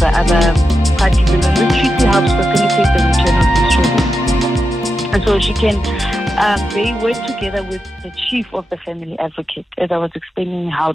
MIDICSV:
0, 0, Header, 1, 6, 480
1, 0, Start_track
1, 0, Key_signature, -2, "minor"
1, 0, Tempo, 571429
1, 466, Time_signature, 4, 2, 24, 8
1, 9179, End_track
2, 0, Start_track
2, 0, Title_t, "Soprano saxophone"
2, 0, Program_c, 0, 64
2, 1198, Note_on_c, 0, 79, 94
2, 1915, Note_on_c, 0, 77, 106
2, 1928, Note_off_c, 0, 79, 0
2, 2392, Note_on_c, 0, 79, 117
2, 2404, Note_off_c, 0, 77, 0
2, 2629, Note_off_c, 0, 79, 0
2, 2638, Note_on_c, 0, 82, 109
2, 3558, Note_off_c, 0, 82, 0
2, 5035, Note_on_c, 0, 79, 122
2, 5692, Note_off_c, 0, 79, 0
2, 5692, Note_on_c, 0, 79, 74
2, 5747, Note_on_c, 0, 77, 117
2, 5760, Note_off_c, 0, 79, 0
2, 6228, Note_on_c, 0, 79, 126
2, 6241, Note_off_c, 0, 77, 0
2, 7907, Note_off_c, 0, 79, 0
2, 9179, End_track
3, 0, Start_track
3, 0, Title_t, "Hollow-body jazz guitar"
3, 0, Program_c, 1, 26
3, 213, Note_on_c, 1, 55, 95
3, 219, Note_on_c, 1, 62, 88
3, 228, Note_on_c, 1, 65, 86
3, 235, Note_on_c, 1, 74, 107
3, 377, Note_off_c, 1, 55, 0
3, 380, Note_off_c, 1, 62, 0
3, 384, Note_off_c, 1, 65, 0
3, 388, Note_off_c, 1, 74, 0
3, 1058, Note_on_c, 1, 50, 97
3, 1064, Note_on_c, 1, 60, 88
3, 1072, Note_on_c, 1, 65, 84
3, 1079, Note_on_c, 1, 74, 107
3, 1160, Note_off_c, 1, 50, 0
3, 1163, Note_off_c, 1, 60, 0
3, 1167, Note_off_c, 1, 65, 0
3, 1170, Note_off_c, 1, 74, 0
3, 1299, Note_on_c, 1, 50, 80
3, 1307, Note_on_c, 1, 60, 68
3, 1315, Note_on_c, 1, 65, 73
3, 1323, Note_on_c, 1, 77, 85
3, 1634, Note_off_c, 1, 50, 0
3, 1637, Note_off_c, 1, 60, 0
3, 1642, Note_off_c, 1, 65, 0
3, 1645, Note_off_c, 1, 77, 0
3, 1661, Note_on_c, 1, 50, 73
3, 1666, Note_on_c, 1, 60, 69
3, 1674, Note_on_c, 1, 65, 69
3, 1682, Note_on_c, 1, 74, 84
3, 1755, Note_off_c, 1, 50, 0
3, 1758, Note_off_c, 1, 60, 0
3, 1762, Note_off_c, 1, 65, 0
3, 1766, Note_off_c, 1, 74, 0
3, 1767, Note_on_c, 1, 50, 95
3, 1785, Note_on_c, 1, 60, 80
3, 1798, Note_on_c, 1, 65, 79
3, 1815, Note_on_c, 1, 74, 99
3, 2362, Note_off_c, 1, 50, 0
3, 2371, Note_off_c, 1, 60, 0
3, 2378, Note_off_c, 1, 65, 0
3, 2386, Note_off_c, 1, 74, 0
3, 2974, Note_on_c, 1, 48, 102
3, 2982, Note_on_c, 1, 58, 86
3, 2988, Note_on_c, 1, 65, 91
3, 2995, Note_on_c, 1, 74, 110
3, 3078, Note_off_c, 1, 48, 0
3, 3082, Note_off_c, 1, 58, 0
3, 3085, Note_off_c, 1, 65, 0
3, 3089, Note_off_c, 1, 74, 0
3, 3213, Note_on_c, 1, 48, 73
3, 3222, Note_on_c, 1, 58, 74
3, 3229, Note_on_c, 1, 65, 72
3, 3236, Note_on_c, 1, 77, 89
3, 3550, Note_off_c, 1, 48, 0
3, 3555, Note_off_c, 1, 58, 0
3, 3559, Note_off_c, 1, 65, 0
3, 3562, Note_off_c, 1, 77, 0
3, 3573, Note_on_c, 1, 48, 75
3, 3581, Note_on_c, 1, 58, 64
3, 3590, Note_on_c, 1, 65, 70
3, 3596, Note_on_c, 1, 74, 81
3, 3670, Note_off_c, 1, 48, 0
3, 3675, Note_off_c, 1, 58, 0
3, 3680, Note_off_c, 1, 65, 0
3, 3680, Note_on_c, 1, 48, 90
3, 3683, Note_off_c, 1, 74, 0
3, 3696, Note_on_c, 1, 58, 86
3, 3710, Note_on_c, 1, 65, 84
3, 3726, Note_on_c, 1, 74, 105
3, 4278, Note_off_c, 1, 48, 0
3, 4286, Note_off_c, 1, 58, 0
3, 4294, Note_off_c, 1, 65, 0
3, 4301, Note_off_c, 1, 74, 0
3, 4898, Note_on_c, 1, 55, 92
3, 4906, Note_on_c, 1, 62, 93
3, 4912, Note_on_c, 1, 65, 92
3, 4922, Note_on_c, 1, 70, 110
3, 5000, Note_off_c, 1, 55, 0
3, 5004, Note_off_c, 1, 62, 0
3, 5007, Note_off_c, 1, 65, 0
3, 5012, Note_off_c, 1, 70, 0
3, 5139, Note_on_c, 1, 55, 73
3, 5145, Note_on_c, 1, 62, 70
3, 5152, Note_on_c, 1, 65, 67
3, 5160, Note_on_c, 1, 72, 82
3, 5473, Note_off_c, 1, 55, 0
3, 5476, Note_off_c, 1, 62, 0
3, 5480, Note_off_c, 1, 65, 0
3, 5484, Note_off_c, 1, 72, 0
3, 5500, Note_on_c, 1, 55, 78
3, 5506, Note_on_c, 1, 62, 70
3, 5515, Note_on_c, 1, 65, 71
3, 5521, Note_on_c, 1, 70, 87
3, 5593, Note_off_c, 1, 55, 0
3, 5598, Note_off_c, 1, 62, 0
3, 5602, Note_off_c, 1, 65, 0
3, 5603, Note_on_c, 1, 55, 88
3, 5605, Note_off_c, 1, 70, 0
3, 5618, Note_on_c, 1, 62, 80
3, 5634, Note_on_c, 1, 65, 80
3, 5649, Note_on_c, 1, 70, 100
3, 6786, Note_off_c, 1, 55, 0
3, 6794, Note_off_c, 1, 62, 0
3, 6802, Note_off_c, 1, 65, 0
3, 6809, Note_off_c, 1, 70, 0
3, 6817, Note_on_c, 1, 55, 94
3, 6824, Note_on_c, 1, 62, 86
3, 6831, Note_on_c, 1, 65, 88
3, 6839, Note_on_c, 1, 70, 106
3, 6920, Note_off_c, 1, 55, 0
3, 6923, Note_off_c, 1, 62, 0
3, 6927, Note_off_c, 1, 65, 0
3, 6931, Note_off_c, 1, 70, 0
3, 7057, Note_on_c, 1, 55, 77
3, 7066, Note_on_c, 1, 62, 73
3, 7074, Note_on_c, 1, 65, 73
3, 7082, Note_on_c, 1, 72, 81
3, 7393, Note_off_c, 1, 55, 0
3, 7397, Note_off_c, 1, 62, 0
3, 7401, Note_off_c, 1, 65, 0
3, 7405, Note_off_c, 1, 72, 0
3, 7896, Note_on_c, 1, 55, 102
3, 7901, Note_on_c, 1, 62, 90
3, 7910, Note_on_c, 1, 65, 84
3, 7919, Note_on_c, 1, 74, 110
3, 8059, Note_off_c, 1, 55, 0
3, 8061, Note_off_c, 1, 62, 0
3, 8066, Note_off_c, 1, 65, 0
3, 8070, Note_off_c, 1, 74, 0
3, 9179, End_track
4, 0, Start_track
4, 0, Title_t, "String section"
4, 0, Program_c, 2, 48
4, 0, Note_on_c, 2, 55, 78
4, 0, Note_on_c, 2, 67, 74
4, 0, Note_on_c, 2, 70, 87
4, 433, Note_off_c, 2, 55, 0
4, 433, Note_off_c, 2, 70, 0
4, 445, Note_off_c, 2, 67, 0
4, 466, Note_on_c, 2, 65, 85
4, 469, Note_on_c, 2, 50, 78
4, 470, Note_on_c, 2, 60, 71
4, 2368, Note_off_c, 2, 50, 0
4, 2369, Note_off_c, 2, 60, 0
4, 2383, Note_on_c, 2, 48, 81
4, 2385, Note_on_c, 2, 62, 75
4, 2387, Note_on_c, 2, 58, 73
4, 4285, Note_off_c, 2, 48, 0
4, 4286, Note_off_c, 2, 62, 0
4, 4287, Note_off_c, 2, 58, 0
4, 4303, Note_on_c, 2, 55, 88
4, 4308, Note_on_c, 2, 70, 86
4, 6193, Note_off_c, 2, 65, 0
4, 6228, Note_on_c, 2, 67, 96
4, 8111, Note_off_c, 2, 55, 0
4, 8113, Note_off_c, 2, 70, 0
4, 8128, Note_off_c, 2, 67, 0
4, 9179, End_track
5, 0, Start_track
5, 0, Title_t, "Analog synth bass"
5, 0, Program_c, 3, 38
5, 0, Note_on_c, 3, 29, 91
5, 429, Note_off_c, 3, 29, 0
5, 468, Note_on_c, 3, 38, 100
5, 790, Note_off_c, 3, 38, 0
5, 827, Note_on_c, 3, 33, 99
5, 1149, Note_off_c, 3, 33, 0
5, 1186, Note_on_c, 3, 38, 99
5, 1283, Note_off_c, 3, 38, 0
5, 1665, Note_on_c, 3, 33, 89
5, 1763, Note_off_c, 3, 33, 0
5, 2387, Note_on_c, 3, 36, 97
5, 2709, Note_off_c, 3, 36, 0
5, 2746, Note_on_c, 3, 31, 92
5, 3068, Note_off_c, 3, 31, 0
5, 3107, Note_on_c, 3, 36, 102
5, 3203, Note_off_c, 3, 36, 0
5, 3587, Note_on_c, 3, 31, 93
5, 3683, Note_off_c, 3, 31, 0
5, 4308, Note_on_c, 3, 31, 108
5, 4630, Note_off_c, 3, 31, 0
5, 4666, Note_on_c, 3, 38, 93
5, 4988, Note_off_c, 3, 38, 0
5, 5024, Note_on_c, 3, 31, 103
5, 5122, Note_off_c, 3, 31, 0
5, 5506, Note_on_c, 3, 38, 89
5, 5603, Note_off_c, 3, 38, 0
5, 6228, Note_on_c, 3, 31, 98
5, 6550, Note_off_c, 3, 31, 0
5, 6591, Note_on_c, 3, 38, 90
5, 6911, Note_off_c, 3, 38, 0
5, 6949, Note_on_c, 3, 31, 99
5, 7309, Note_on_c, 3, 43, 104
5, 7322, Note_off_c, 3, 31, 0
5, 7404, Note_off_c, 3, 43, 0
5, 7429, Note_on_c, 3, 38, 91
5, 7990, Note_off_c, 3, 38, 0
5, 9179, End_track
6, 0, Start_track
6, 0, Title_t, "Drums"
6, 113, Note_on_c, 9, 82, 22
6, 197, Note_off_c, 9, 82, 0
6, 232, Note_on_c, 9, 82, 85
6, 316, Note_off_c, 9, 82, 0
6, 348, Note_on_c, 9, 42, 51
6, 355, Note_on_c, 9, 82, 35
6, 432, Note_off_c, 9, 42, 0
6, 439, Note_off_c, 9, 82, 0
6, 466, Note_on_c, 9, 36, 102
6, 475, Note_on_c, 9, 82, 41
6, 550, Note_off_c, 9, 36, 0
6, 559, Note_off_c, 9, 82, 0
6, 585, Note_on_c, 9, 63, 88
6, 588, Note_on_c, 9, 42, 29
6, 596, Note_on_c, 9, 82, 21
6, 669, Note_off_c, 9, 63, 0
6, 672, Note_off_c, 9, 42, 0
6, 680, Note_off_c, 9, 82, 0
6, 714, Note_on_c, 9, 82, 77
6, 798, Note_off_c, 9, 82, 0
6, 829, Note_on_c, 9, 42, 54
6, 836, Note_on_c, 9, 82, 34
6, 913, Note_off_c, 9, 42, 0
6, 920, Note_off_c, 9, 82, 0
6, 946, Note_on_c, 9, 36, 104
6, 947, Note_on_c, 9, 63, 58
6, 954, Note_on_c, 9, 82, 45
6, 1030, Note_off_c, 9, 36, 0
6, 1031, Note_off_c, 9, 63, 0
6, 1038, Note_off_c, 9, 82, 0
6, 1067, Note_on_c, 9, 42, 41
6, 1075, Note_on_c, 9, 82, 22
6, 1151, Note_off_c, 9, 42, 0
6, 1159, Note_off_c, 9, 82, 0
6, 1195, Note_on_c, 9, 82, 74
6, 1279, Note_off_c, 9, 82, 0
6, 1308, Note_on_c, 9, 42, 53
6, 1308, Note_on_c, 9, 63, 94
6, 1316, Note_on_c, 9, 82, 34
6, 1392, Note_off_c, 9, 42, 0
6, 1392, Note_off_c, 9, 63, 0
6, 1400, Note_off_c, 9, 82, 0
6, 1426, Note_on_c, 9, 36, 109
6, 1429, Note_on_c, 9, 38, 74
6, 1436, Note_on_c, 9, 82, 41
6, 1510, Note_off_c, 9, 36, 0
6, 1513, Note_off_c, 9, 38, 0
6, 1520, Note_off_c, 9, 82, 0
6, 1549, Note_on_c, 9, 42, 45
6, 1556, Note_on_c, 9, 82, 22
6, 1633, Note_off_c, 9, 42, 0
6, 1640, Note_off_c, 9, 82, 0
6, 1664, Note_on_c, 9, 63, 64
6, 1674, Note_on_c, 9, 82, 86
6, 1748, Note_off_c, 9, 63, 0
6, 1758, Note_off_c, 9, 82, 0
6, 1787, Note_on_c, 9, 42, 52
6, 1795, Note_on_c, 9, 82, 33
6, 1871, Note_off_c, 9, 42, 0
6, 1879, Note_off_c, 9, 82, 0
6, 1906, Note_on_c, 9, 36, 105
6, 1912, Note_on_c, 9, 82, 44
6, 1990, Note_off_c, 9, 36, 0
6, 1996, Note_off_c, 9, 82, 0
6, 2034, Note_on_c, 9, 82, 22
6, 2118, Note_off_c, 9, 82, 0
6, 2142, Note_on_c, 9, 64, 87
6, 2149, Note_on_c, 9, 63, 77
6, 2153, Note_on_c, 9, 82, 83
6, 2226, Note_off_c, 9, 64, 0
6, 2233, Note_off_c, 9, 63, 0
6, 2237, Note_off_c, 9, 82, 0
6, 2266, Note_on_c, 9, 42, 55
6, 2273, Note_on_c, 9, 82, 34
6, 2350, Note_off_c, 9, 42, 0
6, 2357, Note_off_c, 9, 82, 0
6, 2386, Note_on_c, 9, 36, 98
6, 2390, Note_on_c, 9, 82, 43
6, 2470, Note_off_c, 9, 36, 0
6, 2474, Note_off_c, 9, 82, 0
6, 2504, Note_on_c, 9, 63, 86
6, 2507, Note_on_c, 9, 42, 30
6, 2515, Note_on_c, 9, 82, 22
6, 2588, Note_off_c, 9, 63, 0
6, 2591, Note_off_c, 9, 42, 0
6, 2599, Note_off_c, 9, 82, 0
6, 2632, Note_on_c, 9, 82, 75
6, 2716, Note_off_c, 9, 82, 0
6, 2743, Note_on_c, 9, 42, 54
6, 2751, Note_on_c, 9, 82, 33
6, 2827, Note_off_c, 9, 42, 0
6, 2835, Note_off_c, 9, 82, 0
6, 2866, Note_on_c, 9, 36, 102
6, 2872, Note_on_c, 9, 63, 61
6, 2873, Note_on_c, 9, 82, 46
6, 2950, Note_off_c, 9, 36, 0
6, 2956, Note_off_c, 9, 63, 0
6, 2957, Note_off_c, 9, 82, 0
6, 2987, Note_on_c, 9, 42, 45
6, 2995, Note_on_c, 9, 82, 22
6, 3071, Note_off_c, 9, 42, 0
6, 3079, Note_off_c, 9, 82, 0
6, 3111, Note_on_c, 9, 82, 73
6, 3195, Note_off_c, 9, 82, 0
6, 3224, Note_on_c, 9, 42, 54
6, 3231, Note_on_c, 9, 63, 83
6, 3232, Note_on_c, 9, 82, 32
6, 3235, Note_on_c, 9, 64, 77
6, 3308, Note_off_c, 9, 42, 0
6, 3315, Note_off_c, 9, 63, 0
6, 3316, Note_off_c, 9, 82, 0
6, 3319, Note_off_c, 9, 64, 0
6, 3345, Note_on_c, 9, 38, 68
6, 3346, Note_on_c, 9, 36, 107
6, 3352, Note_on_c, 9, 82, 40
6, 3429, Note_off_c, 9, 38, 0
6, 3430, Note_off_c, 9, 36, 0
6, 3436, Note_off_c, 9, 82, 0
6, 3470, Note_on_c, 9, 42, 43
6, 3477, Note_on_c, 9, 82, 22
6, 3554, Note_off_c, 9, 42, 0
6, 3561, Note_off_c, 9, 82, 0
6, 3585, Note_on_c, 9, 63, 63
6, 3593, Note_on_c, 9, 82, 84
6, 3669, Note_off_c, 9, 63, 0
6, 3677, Note_off_c, 9, 82, 0
6, 3707, Note_on_c, 9, 42, 57
6, 3715, Note_on_c, 9, 82, 33
6, 3791, Note_off_c, 9, 42, 0
6, 3799, Note_off_c, 9, 82, 0
6, 3826, Note_on_c, 9, 36, 98
6, 3835, Note_on_c, 9, 82, 46
6, 3910, Note_off_c, 9, 36, 0
6, 3919, Note_off_c, 9, 82, 0
6, 3957, Note_on_c, 9, 82, 19
6, 4041, Note_off_c, 9, 82, 0
6, 4059, Note_on_c, 9, 63, 90
6, 4075, Note_on_c, 9, 82, 73
6, 4143, Note_off_c, 9, 63, 0
6, 4159, Note_off_c, 9, 82, 0
6, 4188, Note_on_c, 9, 42, 56
6, 4189, Note_on_c, 9, 64, 69
6, 4196, Note_on_c, 9, 82, 32
6, 4272, Note_off_c, 9, 42, 0
6, 4273, Note_off_c, 9, 64, 0
6, 4280, Note_off_c, 9, 82, 0
6, 4306, Note_on_c, 9, 36, 93
6, 4315, Note_on_c, 9, 82, 41
6, 4390, Note_off_c, 9, 36, 0
6, 4399, Note_off_c, 9, 82, 0
6, 4428, Note_on_c, 9, 42, 31
6, 4430, Note_on_c, 9, 63, 78
6, 4436, Note_on_c, 9, 82, 22
6, 4512, Note_off_c, 9, 42, 0
6, 4514, Note_off_c, 9, 63, 0
6, 4520, Note_off_c, 9, 82, 0
6, 4555, Note_on_c, 9, 82, 71
6, 4639, Note_off_c, 9, 82, 0
6, 4669, Note_on_c, 9, 42, 59
6, 4676, Note_on_c, 9, 82, 32
6, 4753, Note_off_c, 9, 42, 0
6, 4760, Note_off_c, 9, 82, 0
6, 4779, Note_on_c, 9, 63, 56
6, 4786, Note_on_c, 9, 36, 92
6, 4796, Note_on_c, 9, 82, 45
6, 4863, Note_off_c, 9, 63, 0
6, 4870, Note_off_c, 9, 36, 0
6, 4880, Note_off_c, 9, 82, 0
6, 4909, Note_on_c, 9, 42, 49
6, 4917, Note_on_c, 9, 82, 23
6, 4993, Note_off_c, 9, 42, 0
6, 5001, Note_off_c, 9, 82, 0
6, 5035, Note_on_c, 9, 82, 74
6, 5119, Note_off_c, 9, 82, 0
6, 5148, Note_on_c, 9, 42, 57
6, 5148, Note_on_c, 9, 63, 85
6, 5156, Note_on_c, 9, 82, 33
6, 5232, Note_off_c, 9, 42, 0
6, 5232, Note_off_c, 9, 63, 0
6, 5240, Note_off_c, 9, 82, 0
6, 5266, Note_on_c, 9, 36, 106
6, 5270, Note_on_c, 9, 38, 69
6, 5277, Note_on_c, 9, 82, 40
6, 5350, Note_off_c, 9, 36, 0
6, 5354, Note_off_c, 9, 38, 0
6, 5361, Note_off_c, 9, 82, 0
6, 5389, Note_on_c, 9, 42, 47
6, 5396, Note_on_c, 9, 82, 22
6, 5473, Note_off_c, 9, 42, 0
6, 5480, Note_off_c, 9, 82, 0
6, 5510, Note_on_c, 9, 63, 67
6, 5516, Note_on_c, 9, 82, 78
6, 5594, Note_off_c, 9, 63, 0
6, 5600, Note_off_c, 9, 82, 0
6, 5632, Note_on_c, 9, 42, 56
6, 5639, Note_on_c, 9, 82, 35
6, 5716, Note_off_c, 9, 42, 0
6, 5723, Note_off_c, 9, 82, 0
6, 5746, Note_on_c, 9, 36, 94
6, 5757, Note_on_c, 9, 82, 43
6, 5830, Note_off_c, 9, 36, 0
6, 5841, Note_off_c, 9, 82, 0
6, 5877, Note_on_c, 9, 82, 20
6, 5961, Note_off_c, 9, 82, 0
6, 5987, Note_on_c, 9, 63, 82
6, 5990, Note_on_c, 9, 64, 82
6, 5999, Note_on_c, 9, 82, 73
6, 6071, Note_off_c, 9, 63, 0
6, 6074, Note_off_c, 9, 64, 0
6, 6083, Note_off_c, 9, 82, 0
6, 6113, Note_on_c, 9, 42, 61
6, 6121, Note_on_c, 9, 82, 31
6, 6197, Note_off_c, 9, 42, 0
6, 6205, Note_off_c, 9, 82, 0
6, 6226, Note_on_c, 9, 36, 106
6, 6239, Note_on_c, 9, 82, 44
6, 6310, Note_off_c, 9, 36, 0
6, 6323, Note_off_c, 9, 82, 0
6, 6344, Note_on_c, 9, 63, 85
6, 6356, Note_on_c, 9, 42, 34
6, 6363, Note_on_c, 9, 82, 21
6, 6428, Note_off_c, 9, 63, 0
6, 6440, Note_off_c, 9, 42, 0
6, 6447, Note_off_c, 9, 82, 0
6, 6479, Note_on_c, 9, 82, 77
6, 6563, Note_off_c, 9, 82, 0
6, 6593, Note_on_c, 9, 42, 57
6, 6600, Note_on_c, 9, 82, 34
6, 6677, Note_off_c, 9, 42, 0
6, 6684, Note_off_c, 9, 82, 0
6, 6706, Note_on_c, 9, 36, 105
6, 6706, Note_on_c, 9, 63, 62
6, 6718, Note_on_c, 9, 82, 45
6, 6790, Note_off_c, 9, 36, 0
6, 6790, Note_off_c, 9, 63, 0
6, 6802, Note_off_c, 9, 82, 0
6, 6835, Note_on_c, 9, 42, 46
6, 6843, Note_on_c, 9, 82, 20
6, 6919, Note_off_c, 9, 42, 0
6, 6927, Note_off_c, 9, 82, 0
6, 6962, Note_on_c, 9, 82, 73
6, 7046, Note_off_c, 9, 82, 0
6, 7069, Note_on_c, 9, 63, 85
6, 7069, Note_on_c, 9, 64, 92
6, 7071, Note_on_c, 9, 42, 57
6, 7079, Note_on_c, 9, 82, 30
6, 7153, Note_off_c, 9, 63, 0
6, 7153, Note_off_c, 9, 64, 0
6, 7155, Note_off_c, 9, 42, 0
6, 7163, Note_off_c, 9, 82, 0
6, 7186, Note_on_c, 9, 36, 109
6, 7192, Note_on_c, 9, 38, 76
6, 7200, Note_on_c, 9, 82, 43
6, 7270, Note_off_c, 9, 36, 0
6, 7276, Note_off_c, 9, 38, 0
6, 7284, Note_off_c, 9, 82, 0
6, 7312, Note_on_c, 9, 42, 48
6, 7319, Note_on_c, 9, 82, 22
6, 7396, Note_off_c, 9, 42, 0
6, 7403, Note_off_c, 9, 82, 0
6, 7423, Note_on_c, 9, 63, 62
6, 7437, Note_on_c, 9, 82, 83
6, 7507, Note_off_c, 9, 63, 0
6, 7521, Note_off_c, 9, 82, 0
6, 7551, Note_on_c, 9, 42, 60
6, 7559, Note_on_c, 9, 82, 31
6, 7635, Note_off_c, 9, 42, 0
6, 7643, Note_off_c, 9, 82, 0
6, 7666, Note_on_c, 9, 36, 99
6, 7675, Note_on_c, 9, 82, 44
6, 7750, Note_off_c, 9, 36, 0
6, 7759, Note_off_c, 9, 82, 0
6, 7792, Note_on_c, 9, 42, 34
6, 7799, Note_on_c, 9, 82, 20
6, 7876, Note_off_c, 9, 42, 0
6, 7883, Note_off_c, 9, 82, 0
6, 7903, Note_on_c, 9, 63, 95
6, 7917, Note_on_c, 9, 82, 79
6, 7987, Note_off_c, 9, 63, 0
6, 8001, Note_off_c, 9, 82, 0
6, 8032, Note_on_c, 9, 42, 58
6, 8032, Note_on_c, 9, 64, 73
6, 8039, Note_on_c, 9, 82, 33
6, 8116, Note_off_c, 9, 42, 0
6, 8116, Note_off_c, 9, 64, 0
6, 8123, Note_off_c, 9, 82, 0
6, 9179, End_track
0, 0, End_of_file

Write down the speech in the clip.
the other parties. And then this treaty helps facilitate the return of these children. And so she can, um, they work together with the chief of the family advocate, as I was explaining how